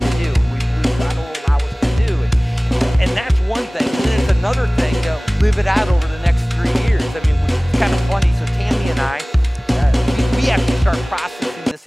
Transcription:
Already playing: A#1
0.05 snare, ride
0.11 ride
0.24 ride
0.35 A#1, kick, ride
0.60 ride
0.84 snare, ride
0.99 snare
1.10 ride
1.35 ride
1.48 kick
1.59 ride
1.72 muted fingered electric bass stroke
1.82 A#1, snare, ride
1.98 kick
2.08 ride
2.32 A#1, kick, ride
2.57 ride
2.71 snare
2.81 snare, ride
2.95 kick
3.06 snare, ride
3.30 kick, ride
3.55 snare, ride
3.80 snare, ride
3.86 snare, ride
3.93 snare, ride
3.99 snare, ride
4.04 C2, snare, ride
4.18 snare, ride
4.29 A#1, kick, ride
4.53 ride
4.78 snare, ride
4.92 snare
5.03 ride
5.27 G#1, ride
5.41 kick
5.52 ride
5.76 snare, ride
5.90 kick
6.01 ride
6.26 A#1, kick, ride
6.51 ride
6.64 snare
6.75 snare, ride
6.88 kick
7.00 snare, ride
7.24 F1, kick, ride
7.49 snare, ride
7.73 A#1, snare, ride
7.80 snare, ride
7.87 snare, ride
7.92 snare, ride
7.98 ride
8.11 ride
8.22 A#1, kick, ride
8.47 ride
8.71 snare, ride
8.85 snare
8.96 snare, ride
9.20 ride
9.34 kick
9.44 ride
9.58 muted fingered electric bass stroke
9.69 A#1, snare, ride
9.82 kick
9.94 snare, ride
10.08 snare, ride
10.19 A#1, snare, ride
10.33 snare, ride
10.44 snare, ride
10.57 snare, ride
10.68 snare, ride
10.82 kick
10.93 snare, ride
11.18 ride
11.42 snare, ride
11.66 snare, ride

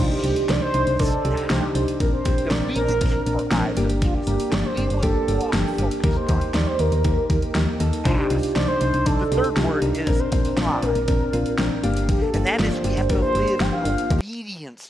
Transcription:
0.00 D4 D#4 C5
0.12 G4
0.24 C2 D4 D#4 C5, closed hi-hat
0.36 closed hi-hat
0.49 C2 D4 D#4 C5 D5, snare, closed hi-hat
0.62 C5
0.74 C2 D4 D#4 C5, closed hi-hat
0.87 C2, closed hi-hat
0.99 C2 D4 D#4 A4 D5, kick, closed hi-hat
1.25 C2 D4 D#4 G4, closed hi-hat
1.37 closed hi-hat
1.50 C2 D4 D#4 G4 C5, snare, closed hi-hat
1.75 C2 D4 D#4 C5, closed hi-hat
1.88 closed hi-hat
2.00 A#1 C4 D4 A#4, kick, closed hi-hat
2.13 C5
2.25 A#1 C4 D4 G4, kick, closed hi-hat
2.38 closed hi-hat
2.51 A#1 C4 D4 A#4 D5, snare, closed hi-hat
2.63 D5
2.76 A#1 C4 D4 A#4, closed hi-hat
2.88 A#1, closed hi-hat
3.01 A#1 C4 D4 A#4, kick, closed hi-hat
3.26 A#1 C4 D4 A#4, closed hi-hat
3.39 closed hi-hat
3.51 A#1 C4 D4 A#4, snare, closed hi-hat
3.77 G1 A#3 D4 G4, closed hi-hat
3.90 closed hi-hat
4.02 F4, kick, closed hi-hat
4.15 G4
4.27 G1 A#3 D4 A#4, closed hi-hat
4.40 closed hi-hat
4.52 G1 A#3 D4 G4 D5, snare, closed hi-hat
4.65 C5
4.77 G1 A#3 D4 G4, closed hi-hat
4.90 G1, closed hi-hat
5.03 G1 A#3 D4 G4 A4, kick, closed hi-hat
5.28 G1 A#3 D4 G4, closed hi-hat
5.41 closed hi-hat
5.53 G1 A#3 D4 G4 A4, snare, closed hi-hat
5.78 G1 A#3 D4 G4, closed hi-hat
5.91 closed hi-hat
6.04 D#2 A#3 D#4 G4 A#4, kick, closed hi-hat
6.17 C5
6.29 D#2 A#3 D#4 G4, kick, closed hi-hat
6.41 closed hi-hat
6.54 D#2 A#3 D#4 G4 D5, snare, closed hi-hat
6.67 C5
6.79 D#2 A#3 D#4 G4 A#4, closed hi-hat
6.92 D#2, closed hi-hat
7.04 D#2 A#3 D#4 G4, kick, closed hi-hat
7.30 D#2 A#3 D#4 G4, kick, closed hi-hat
7.42 closed hi-hat
7.55 D#2 A#3 D#4 G4, snare, closed hi-hat
7.80 D#2 A#3 D#4 A4, closed hi-hat
7.93 closed hi-hat
8.05 C2 D4 D#4 F4 C5, kick, closed hi-hat
8.18 G4
8.30 C2 D4 D#4 F4, closed hi-hat
8.43 closed hi-hat
8.56 C2 D4 D#4 C5 D5, snare, closed hi-hat
8.68 C5
8.81 C2 D4 D#4 C5, closed hi-hat
8.94 C2, closed hi-hat
9.06 C2 D4 D#4 A4 D5, kick, closed hi-hat
9.32 C2 D4 D#4 G4, closed hi-hat
9.44 closed hi-hat
9.56 C2 D4 D#4 F4 G4, snare, closed hi-hat
9.82 C2 D4 D#4 A#4, closed hi-hat
9.95 closed hi-hat
10.07 A#1 C4 D4 A#4, kick, closed hi-hat
10.19 C5
10.32 A#1 C4 D4 A#4, kick, closed hi-hat
10.45 closed hi-hat
10.57 A#1 C4 D4 F4 D5, snare, closed hi-hat
10.70 D5
10.82 A#1 C4 D4 A#4, closed hi-hat
10.95 A#1, closed hi-hat
11.08 A#1 C4 D4 A#4, kick, closed hi-hat
11.33 A#1 C4 D4 F4, closed hi-hat
11.46 closed hi-hat
11.58 A#1 C4 D4 A#4 G5, snare, closed hi-hat
11.84 G1 A#3 D4 G4 F5, closed hi-hat
11.97 closed hi-hat
12.09 G4, kick, closed hi-hat
12.22 A4
12.34 G1 A#3 D4 G4, closed hi-hat
12.47 closed hi-hat
12.59 G1 A#3 D4 F4 D5, snare, closed hi-hat
12.72 C5
12.84 G1 A#3 D4 G4, closed hi-hat
12.97 G1, closed hi-hat
13.10 G1 A#3 D4 G4 A#4, kick, closed hi-hat
13.22 C5
13.35 G1 A#3 D4 G4, closed hi-hat
13.48 closed hi-hat
13.60 G1 A#3 D4 G4 G5, snare, closed hi-hat
13.73 F5
13.85 G1 A#3 D4 F4, closed hi-hat
13.98 closed hi-hat
14.10 D#2 A#3 D#4 F4 G4, kick, closed hi-hat

